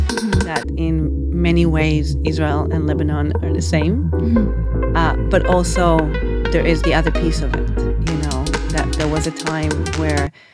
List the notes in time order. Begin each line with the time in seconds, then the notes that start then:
Already playing: F#4
0.09 B3 D#4 F#4 G#4 A#4, cross-stick, closed hi-hat, tambourine
0.17 cross-stick, tambourine
0.33 G#1 B3 D#4 F#4 G#4 A#4, kick, cross-stick, closed hi-hat, tambourine
0.41 cross-stick, open hi-hat
0.56 cross-stick, closed hi-hat, tambourine
0.64 C#2 C#4 D#4 E4 G#4 B4
1.02 C#4 D#4 E4 G#4 B4
1.80 cross-stick
2.26 E2 D4 E4 F#4 G4 B4, cross-stick
2.50 D4 E4 F#4 G4 A4
2.73 cross-stick
2.88 D4 E4 F#4 G4 B4
3.35 cross-stick
3.43 D4 E4 F#4 G4 B4
3.81 cross-stick
4.13 D4 E4 F#4 G4 B4
4.36 A1 C4 E4 G4 A4 B4 C5
4.74 C4 E4 G4 A4 B4
4.82 C5
5.06 B4
5.44 C5
5.52 cross-stick
5.76 C5
5.99 C4 E4 G4 A4 B4, cross-stick
6.14 B4
6.22 G#1 B3 D#4 F#4 G#4 A#4
6.45 A#4, cross-stick
6.60 B3 D#4 F#4 G#4 A#4
6.84 C#5
7.07 cross-stick
7.15 B3 D#4 F#4 G#4 A#4 D#5
7.54 B3 D#4 F#4 G#4 A#4, cross-stick
7.77 B3 D#4 F#4 G#4 A#4
8.08 C#2 C#4 D#4 E4 G#4 B4, clap
8.23 closed hi-hat
8.31 open hi-hat
8.46 G#1 C#4 D#4 E4 G#4 B4, closed hi-hat
8.54 G#4, cross-stick, clap
8.70 closed hi-hat
8.78 B1 F#4, open hi-hat
8.93 closed hi-hat
9.01 clap
9.16 C#2 G#4, closed hi-hat
9.24 open hi-hat
9.40 closed hi-hat
9.47 G4, cross-stick, clap
9.63 E2, closed hi-hat
9.71 D4 E4 F#4 G4 B4, cross-stick, open hi-hat
9.86 G4, closed hi-hat
9.94 E2 D4 E4 F#4 G4 A4, clap
10.10 closed hi-hat
10.17 F#4, open hi-hat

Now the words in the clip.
mhm, that in many ways, Israel and Lebanon are the same. mhm. Uh, but also, there is the other piece of it, you know, that there was a time where